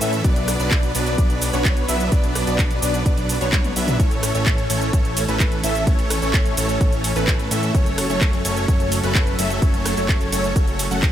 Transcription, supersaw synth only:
0.01 0.22 E3 medium
0.01 0.22 A3 medium
0.01 0.22 C#4 medium
0.01 0.22 A4 medium
0.01 0.22 E5 loud
0.25 0.57 F#3 loud
0.25 0.57 B3 medium
0.25 0.57 D4 medium
0.25 0.57 B4 medium
0.25 0.57 D5 loud
0.60 0.92 F#3 loud
0.60 0.92 B3 medium
0.60 0.92 D4 medium
0.60 0.92 B4 medium
0.60 0.92 D5 loud
0.95 1.15 F#3 medium
0.95 1.15 B3 medium
0.95 1.15 D4 medium
0.95 1.15 B4 medium
0.95 1.15 D5 loud
1.18 1.48 F#3 medium
1.18 1.48 B3 medium
1.18 1.48 D4 medium
1.18 1.48 B4 medium
1.18 1.48 D5 medium
1.53 1.86 F#3 medium
1.53 1.86 B3 medium
1.53 1.86 D4 medium
1.53 1.86 B4 medium
1.53 1.86 C#5 loud
1.89 2.09 F#3 loud
1.89 2.09 B3 medium
1.89 2.09 D4 medium
1.89 2.09 B4 medium
1.89 2.09 E5 loud
2.12 2.44 B3 medium
2.12 2.44 B4 medium
2.47 2.80 F#3 loud
2.47 2.80 B3 medium
2.47 2.80 D4 medium
2.47 2.80 B4 medium
2.47 2.80 D5 loud
2.82 3.03 F#3 medium
2.82 3.03 B3 medium
2.82 3.03 D4 medium
2.82 3.03 B4 medium
2.82 3.03 D5 medium
3.06 3.36 F#3 medium
3.06 3.36 B3 medium
3.06 3.36 D4 medium
3.06 3.36 B4 medium
3.06 3.36 D5 loud
3.41 3.73 F#3 medium
3.41 3.73 B3 medium
3.41 3.73 D4 medium
3.41 3.73 B4 medium
3.41 3.73 C#5 loud
3.76 3.97 F#3 loud
3.76 3.97 B3 medium
3.76 3.97 D4 medium
3.76 3.97 B4 medium
3.76 3.97 E5 loud
4.00 4.32 E3 loud
4.00 4.32 A3 medium
4.00 4.32 C#4 medium
4.00 4.32 A4 medium
4.35 4.67 E3 medium
4.35 4.67 A3 medium
4.35 4.67 C#4 medium
4.35 4.67 A4 medium
4.35 4.67 C#5 loud
4.70 4.90 E3 medium
4.70 4.90 A3 medium
4.70 4.90 C#4 medium
4.70 4.90 A4 medium
4.70 4.90 C#5 loud
4.93 5.23 E3 medium
4.93 5.23 A3 medium
4.93 5.23 C#4 medium
4.93 5.23 A4 medium
4.93 5.23 C#5 loud
5.28 5.61 E3 medium
5.28 5.61 A3 medium
5.28 5.61 C#4 medium
5.28 5.61 A4 medium
5.28 5.61 B4 loud
5.64 5.84 E3 medium
5.64 5.84 A3 medium
5.64 5.84 C#4 medium
5.64 5.84 A4 medium
5.64 5.84 E5 loud
5.87 6.19 E3 medium
5.87 6.19 A3 medium
5.87 6.19 C#4 medium
5.87 6.19 A4 medium
5.87 6.19 C#5 loud
6.22 6.55 E3 loud
6.22 6.55 A3 medium
6.22 6.55 C#4 medium
6.22 6.55 A4 medium
6.22 6.55 C#5 loud
6.57 6.78 E3 medium
6.57 6.78 A3 medium
6.57 6.78 C#4 medium
6.57 6.78 A4 medium
6.57 6.78 C#5 loud
6.81 7.11 E3 medium
6.81 7.11 A3 medium
6.81 7.11 C#4 medium
6.81 7.11 C#5 loud
7.16 7.48 E3 loud
7.16 7.48 A3 medium
7.16 7.48 C#4 medium
7.16 7.48 A4 medium
7.16 7.48 B4 loud
7.51 7.72 E3 medium
7.51 7.72 A3 medium
7.51 7.72 C#4 medium
7.51 7.72 A4 medium
7.51 7.72 E5 loud
7.74 8.07 F#3 loud
7.74 8.07 A3 medium
7.74 8.07 C#4 medium
7.74 8.07 A4 medium
7.74 8.07 C#5 loud
8.10 8.42 F#3 medium
8.10 8.42 A3 medium
8.10 8.42 C#4 medium
8.10 8.42 A4 medium
8.10 8.42 C#5 loud
8.45 8.65 F#3 medium
8.45 8.66 A3 medium
8.45 8.66 C#4 medium
8.45 8.65 A4 medium
8.45 8.66 C#5 loud
8.68 8.98 F#3 medium
8.68 8.98 A3 medium
8.68 8.98 C#4 medium
8.68 8.98 A4 medium
8.68 8.98 C#5 loud
9.03 9.36 F#3 loud
9.03 9.36 A3 medium
9.03 9.36 C#4 medium
9.03 9.36 A4 medium
9.03 9.36 B4 loud
9.39 9.59 F#3 loud
9.39 9.59 A3 medium
9.39 9.59 C#4 medium
9.39 9.59 A4 medium
9.39 9.59 E5 loud
9.62 9.94 F#3 loud
9.62 9.94 A3 medium
9.62 9.94 C#4 medium
9.62 9.94 A4 medium
9.62 9.94 C#5 loud
9.97 10.30 F#3 medium
9.97 10.30 A3 medium
9.97 10.30 C#4 medium
9.97 10.30 A4 medium
9.97 10.30 C#5 loud
10.32 10.53 F#3 medium
10.32 10.53 A3 medium
10.32 10.53 C#4 medium
10.32 10.53 A4 medium
10.32 10.53 C#5 loud
10.56 10.86 F#3 medium
10.56 10.86 A3 medium
10.56 10.86 C#4 medium
10.56 10.86 A4 medium
10.56 10.86 C#5 loud
10.91 11.10 F#3 medium
10.91 11.10 A3 medium
10.91 11.10 C#4 medium
10.91 11.10 A4 medium
10.91 11.10 F#5 loud

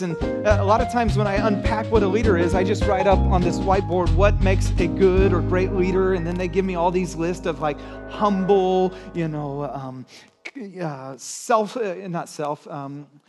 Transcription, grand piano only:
0.10 0.22 A#4 medium
0.21 0.37 A#3 soft
0.21 0.38 C4 soft
0.21 0.38 D#4 soft
0.21 0.37 G4 soft
0.21 0.49 C5 medium
0.50 0.67 D#5 medium
0.68 0.73 G5 medium
0.78 1.22 F5 medium
1.25 1.35 D#5 medium
1.37 1.53 G#3 medium
1.37 1.53 C4 soft
1.37 1.53 C#4 soft
1.37 1.53 F4 medium
1.37 1.67 D#5 medium
1.64 2.19 C#5 medium
1.95 2.11 G3 soft
1.95 2.11 B3 soft
1.95 2.11 C#4 soft
1.95 2.11 E4 medium
2.24 2.40 G3 medium
2.24 2.40 B3 soft
2.24 2.40 C#4 medium
2.24 2.41 E4 medium
2.40 2.68 A#4 medium
2.52 2.69 G3 soft
2.52 2.69 A#3 soft
2.52 2.69 C4 soft
2.52 2.69 D#4 medium
2.81 2.99 C5 medium
3.00 4.74 G#5 loud
3.12 3.28 G3 medium
3.12 3.29 A#3 soft
3.12 3.28 C4 medium
3.12 3.29 F4 medium
3.42 3.59 G3 medium
3.42 3.60 A#3 soft
3.42 3.60 C4 medium
3.42 3.60 D#4 medium
4.78 5.00 G3 soft
4.78 5.00 A#3 soft
4.78 5.00 C4 soft
4.78 5.00 D#4 medium
5.14 9.75 G#2 medium
5.18 9.79 G#3 medium
5.18 9.83 C4 medium
5.25 9.87 G4 medium
5.61 9.94 A#4 soft
5.68 9.98 D#5 soft
5.76 10.02 G5 soft
5.85 10.06 A#5 soft
5.95 10.11 D#6 soft
6.06 10.17 G6 soft
6.18 10.23 A#6 soft

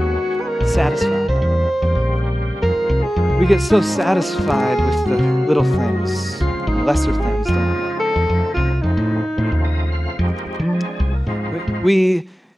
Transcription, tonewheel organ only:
0.00 0.74 D#3 medium
0.00 0.74 G#3 medium
0.00 0.74 B3 medium
0.00 0.75 C#4 medium
0.00 0.75 F#4 medium
0.73 1.17 C#3 medium
0.73 1.17 G3 medium
0.73 1.17 A#3 medium
0.73 1.18 C4 medium
0.73 1.18 E4 medium
1.27 1.69 C#3 medium
1.27 1.69 G3 medium
1.27 1.69 A#3 medium
1.27 1.69 C4 medium
1.27 1.70 E4 medium
1.81 2.63 C#3 medium
1.81 2.63 G3 medium
1.81 2.63 A#3 medium
1.81 2.62 C4 medium
1.81 2.64 G4 medium
2.62 3.06 D#3 medium
2.62 3.06 F3 medium
2.62 3.06 G#3 medium
2.62 3.07 C4 medium
2.62 3.07 F4 medium
3.17 3.58 D#3 medium
3.17 3.58 F3 medium
3.17 3.58 G#3 medium
3.17 3.59 C4 medium
3.17 3.59 F4 medium
3.70 4.52 D#3 medium
3.70 4.52 F3 medium
3.70 4.51 G#3 medium
3.70 4.53 C4 medium
3.70 4.53 D#4 medium
4.51 4.95 C3 medium
4.51 4.95 F#3 medium
4.51 4.95 G#3 medium
4.51 4.96 A#3 medium
4.51 4.96 F4 medium
5.06 5.47 C3 medium
5.06 5.47 F#3 medium
5.06 5.47 G#3 medium
5.06 5.47 A#3 medium
5.06 5.47 F5 medium
5.59 6.40 C3 medium
5.59 6.40 F#3 medium
5.59 6.39 G#3 medium
5.59 6.41 A#3 medium
5.59 6.41 D#4 medium
6.39 6.83 C#3 medium
6.39 6.84 F3 medium
6.39 6.84 G#3 medium
6.39 6.84 C4 medium
6.39 6.84 F4 medium
6.94 7.35 C#3 medium
6.94 7.35 F3 medium
6.94 7.35 G#3 medium
6.94 7.36 C4 medium
6.94 7.36 F4 medium
7.47 8.28 C#3 medium
7.47 8.28 F3 medium
7.47 8.30 G#3 medium
7.47 8.29 C4 medium
7.47 8.30 D#4 medium
8.29 8.73 C#3 medium
8.29 8.73 F3 medium
8.29 8.73 A3 medium
8.29 8.73 C4 medium
8.29 8.74 D#4 medium
8.84 9.24 C#3 medium
8.84 9.24 F3 medium
8.84 9.25 A3 medium
8.84 9.25 C4 medium
8.84 9.25 D#4 medium
9.37 10.18 C#3 medium
9.37 10.16 F3 medium
9.37 10.19 A3 medium
9.37 10.17 C4 medium
9.37 10.19 F4 medium
9.64 9.90 D#5 medium
9.92 10.17 F5 medium
10.17 10.61 F3 medium
10.17 10.62 G#3 medium
10.17 10.45 C4 medium
10.17 10.62 D#4 medium
10.17 10.62 G4 medium
10.34 10.46 A#3 medium
10.46 10.59 C4 medium
10.60 10.73 D4 medium
10.73 11.14 F3 medium
10.73 11.14 G#3 medium
10.73 10.99 C4 medium
10.73 10.86 D#4 loud
10.73 11.14 G#4 medium
10.87 11.00 D4 medium
11.00 11.13 C4 medium
11.14 11.27 A#3 medium
11.26 11.87 F3 medium
11.26 11.87 G#3 medium
11.26 11.87 C4 medium
11.26 11.87 D#4 medium
11.26 11.87 F4 medium

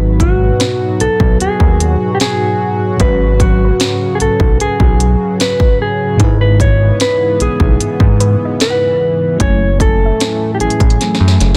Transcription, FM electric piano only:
0.00 2.94 G#2 medium
0.00 2.95 F#3 medium
0.00 2.96 D#4 medium
0.00 2.97 F#4 medium
0.00 2.98 B4 medium
2.97 6.14 G#2 medium
2.97 6.15 F#3 medium
2.97 6.16 C#4 medium
3.02 6.17 F#4 medium
3.02 6.18 B4 medium
6.16 9.34 G#2 medium
6.16 9.35 G#3 medium
6.16 9.36 D#4 medium
6.22 9.37 E4 medium
6.22 9.38 B4 medium
9.36 11.56 F#3 medium
9.36 11.56 C#4 medium
9.36 11.56 E4 medium
9.42 11.56 A3 medium
9.42 11.56 G#5 medium

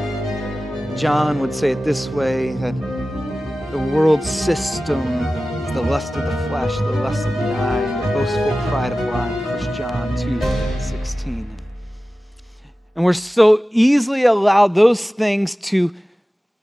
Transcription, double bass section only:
0.00 0.83 G#1 medium
0.88 2.62 C2 medium
2.82 2.88 C2 medium
2.98 3.04 C2 soft
3.14 3.20 C2 soft
3.30 3.36 C2 medium
3.46 3.53 C2 soft
3.62 3.68 C2 soft
3.77 3.84 C2 medium
3.94 4.00 C2 soft
4.25 4.31 C2 medium
4.41 4.47 C2 soft
4.57 4.63 C2 soft
4.73 4.79 D#2 medium
4.88 4.94 D#2 medium
5.04 5.10 D#2 medium
5.20 5.26 D#2 medium
5.36 5.42 D#2 medium
5.52 5.58 D#2 medium
5.67 5.73 D#2 medium
5.82 5.89 D#2 medium
6.14 6.20 D#2 medium
6.30 6.36 D#2 medium
6.45 6.51 D#2 medium
6.61 6.67 G#1 medium
6.77 6.83 G#1 medium
6.93 6.99 G#1 medium
7.08 7.14 G#1 medium
7.24 7.30 G#1 medium
7.40 7.46 G#1 medium
7.55 7.61 G#1 loud
7.71 7.77 G#1 medium
8.02 8.09 G#1 loud
8.18 8.24 G#1 medium
8.34 8.40 G#1 medium
8.50 8.56 B1 medium
8.66 8.72 B1 medium
8.81 8.88 B1 medium
8.97 9.03 B1 medium
9.13 9.19 B1 medium
9.29 9.35 B1 medium
9.44 9.51 B1 medium
9.60 9.66 B1 medium
9.93 9.99 B1 medium
10.09 10.15 B1 medium
10.25 10.31 B1 soft
10.41 10.59 C2 medium

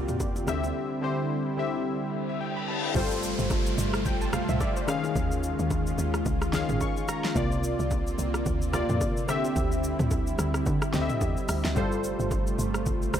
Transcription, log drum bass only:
0.00 0.10 C2 medium
0.09 0.44 F2 medium
0.48 0.72 D2 loud
2.95 3.34 G1 loud
3.39 3.74 G1 loud
3.78 4.07 G1 loud
4.06 4.45 A1 loud
4.49 4.59 C2 medium
5.16 5.55 D#2 loud
5.59 5.94 D#2 loud
5.98 6.23 D#2 loud
6.26 6.65 C#2 loud
6.69 6.80 G#1 medium
7.36 7.75 C2 loud
7.79 8.14 C2 loud
8.18 8.43 C2 medium
8.46 8.85 D2 loud
8.90 9.00 F2 medium
9.56 9.95 D2 loud
10.00 10.35 D2 loud
10.39 10.63 D2 loud
10.66 10.80 D3 loud
10.94 11.08 D2 loud
11.21 11.35 E2 loud
11.49 11.63 D2 medium
11.65 11.75 D2 medium
11.76 12.15 G1 loud
12.20 12.55 G1 loud
12.59 12.88 G1 loud
12.87 13.19 A1 loud

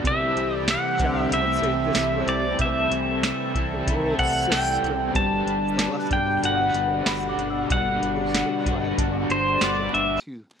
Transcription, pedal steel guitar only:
0.07 0.56 E5 medium
0.56 0.70 D5 medium
0.71 1.20 F#5 medium
1.20 1.33 E5 medium
1.34 2.24 E5 medium
2.29 2.61 D5 medium
2.62 4.19 E5 loud
4.19 4.52 F#5 medium
4.52 5.11 G5 loud
5.16 6.12 A5 loud
6.13 6.44 G5 medium
6.45 7.71 F#5 loud
7.72 8.95 F#5 medium
9.32 9.63 C5 medium
9.64 9.92 D5 loud
9.94 10.20 E5 loud

